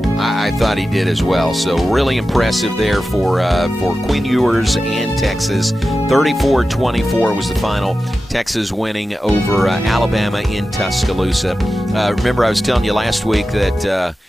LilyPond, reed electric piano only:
<<
  \new Staff \with { instrumentName = "Reed electric piano" } { \time 4/4 \key gis \minor \tempo 4 = 104 r1 | r1 | r1 | r1 |
r1 | r2. <b' dis''>8 <gis' b'>16 gis'16 | }
  \new Staff \with { instrumentName = "Reed electric piano" } { \time 4/4 \key gis \minor <e a cis' gis'>2 <e ais cis' gis'>2 | <dis fis b fis'>2 <dis gis b fis'>2 | <e a cis' a'>2 <e ais b cis' gis'>2 | <fis b dis' ais'>2 r2 |
<b, fis gis b fis'>1 | <dis fis gis b fis'>2.~ <dis fis gis b fis'>8 r8 | }
>>